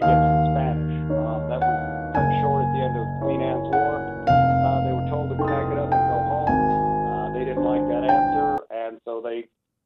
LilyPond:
\new Staff \with { instrumentName = "Grand piano" } { \time 4/4 \key f \mixolydian \tempo 4 = 56 << { ees,4 <ees' des''>4 fis,,4 <e' cis''>4 | f,,4 <ees' a' g'' c''' ees''' a'''>4 aes,,4 <d' c''>4 | } \\ { f''4. ges''8 aes''4. fis''8 | f''4. g''8 aes''4. g''8 | } >> }